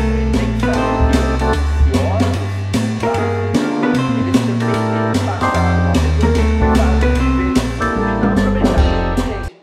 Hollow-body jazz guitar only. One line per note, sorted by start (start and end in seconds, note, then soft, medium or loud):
0.00 0.58 A3 medium
0.00 0.58 A4 medium
0.63 0.75 B3 medium
0.63 0.75 B4 medium
0.78 1.14 C4 medium
0.78 1.13 C5 loud
3.03 3.15 A#3 medium
3.03 3.15 A#4 loud
3.18 3.79 A#3 medium
3.18 3.79 G#4 medium
3.83 3.96 B3 medium
3.83 3.95 B4 medium
3.98 4.34 C4 medium
3.98 4.34 C5 medium
6.23 6.36 A#3 medium
6.23 6.36 A#4 loud
6.38 7.00 A3 medium
6.38 6.99 A4 medium
7.03 7.16 B3 medium
7.03 7.16 B4 loud
7.20 7.55 C4 medium
7.20 7.55 C5 medium